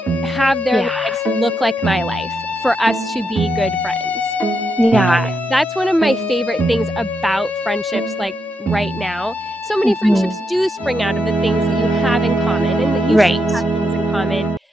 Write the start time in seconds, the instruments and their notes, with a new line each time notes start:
0.07 cello E2, violin C#5
1.25 viola A3, violin E4
1.82 cello E2, violin A5
2.87 viola A3, violin E4
3.36 cello E2, violin F#5
4.40 viola G#3, violin E4
4.92 cello B2, violin E5
6.01 viola G#3, violin E4 D#5
6.59 cello E2, violin C#5
7.94 viola A3, violin E4
8.66 cello E2, violin A5
10.13 viola A3, violin E4
10.81 cello E2, viola G#3, violin E4 E5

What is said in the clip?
have their Yeah. lives look like my life for us to be good friends. Yeah. And that's one of my favorite things about friendships like right now so many Mhm. friendships do spring out of the things that you have in common and that you right. have things in common